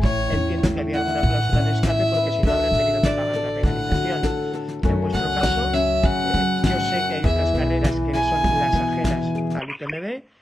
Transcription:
<<
  \new Staff \with { instrumentName = "Fiddle" } { \time 4/4 \key a \major \tempo 4 = 100 cis''4 r8 fis''4. e''4 | e''4 d''4 fis''4. r8 | r8 fis''4 e''8 fis''4 fis''4 | e''4 r8 gis''2 r8 | }
  \new Staff \with { instrumentName = "Nylon-string guitar" } { \time 4/4 \key a \major << { r8 cis'4 e'4 cis'8 e'8 b'8 | <d' fis' a'>8 fis'4 a'4 fis'8 a'8 a'8 | <fis a cis' a'>8 a4 cis'2~ cis'8 | <e b e' gis'>8 b4 e'4 b8 e'8 gis'8 | } \\ { a,4 a4 e,2 | d4 d'4 a,2 | fis,4 fis4 cis4 gis,8 fis,8 | e,4 e4 b,2 | } >> }
  \new Staff \with { instrumentName = "Upright bass" } { \clef bass \time 4/4 \key a \major a,,8 e,4. a,8 a,4. | d,8 a,,4. d8 d4. | fis,8 cis,4. fis8 fis4. | e,8 b,,4. e8 e4. | }
  \new DrumStaff \with { instrumentName = "Drums" } \drummode { \time 4/4 <bd sn>8 sn8 <bd sn>8 sn16 sn16 <bd sn>8 sn8 <bd sn>8 sn8 | <bd sn>8 sn8 <bd sn>8 sn8 <bd sn>8 sn8 <bd sn>8 sn16 sn16 | <bd sn>8 sn8 <bd sn>8 sn8 <bd sn>8 sn8 <bd sn>8 sn8 | <bd sn>8 sn8 <bd sn>8 sn8 <bd sn>8 sn8 <bd sn>8 sn16 sn16 | }
>>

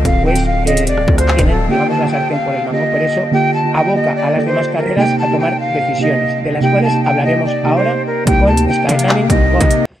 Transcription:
<<
  \new Staff \with { instrumentName = "Flute" } { \time 4/4 \key g \minor \tempo 4 = 146 f''8 g''8 f''8 ees''8 d''8. c''8. a'8 | g''8 a''8 g''8 f''4 ees''4. | g''8 a''8 g''8 ees''8 d''8. c''8. bes'8 | g''8 a''8 g''8 f''4 ees''4. |
g''8 a''8 g''8 ees''8 d''8. c''8. bes'8 | g''8 a''8 g''8 f''4 ees''4. | }
  \new Staff \with { instrumentName = "Synth keys" } { \time 4/4 \key g \minor <d c' f' a'>8. <d c' f' a'>8. <d c' f' a'>4 <d c' f' a'>4. | <d bes f' g'>8. <d bes f' g'>4. r16 <d bes f' g'>4. | <d bes f' g'>8. <d bes f' g'>8. <d bes f' g'>4 <d bes f' a'>4. | <c bes ees' g'>8. <c bes ees' g'>4. r16 <c bes ees' g'>4. |
<c bes ees' g'>8. <c bes ees' g'>8. <c bes ees' g'>4 <c bes ees' g'>4. | <c bes ees' g'>8. <c bes ees' g'>4. r16 <c bes ees' g'>4. | }
  \new Staff \with { instrumentName = "Analog synth pad" } { \time 4/4 \key g \minor r1 | r1 | r1 | r1 |
r1 | <c bes ees'>1 | }
  \new Staff \with { instrumentName = "808-style bass" } { \clef bass \time 4/4 \key g \minor d,,2 f,,16 d,,16 d,8. d,,8. | r1 | r1 | r1 |
r1 | c,8 d,8 r8 c4 c,8. c8. | }
  \new DrumStaff \with { instrumentName = "Drums" } \drummode { \time 4/4 <hh bd>8. hh16 r8 hh16 hh16 hh16 ss16 bd16 <hh ss>16 hc16 <hh bd>8. | r4 r4 r4 r4 | r4 r4 r4 r4 | r4 r4 r4 r4 |
r4 r4 r4 r4 | <hh bd>8. hh16 r8 hh16 hh16 hc8 <hh bd>8 r16 <hh bd>16 hh8 | }
>>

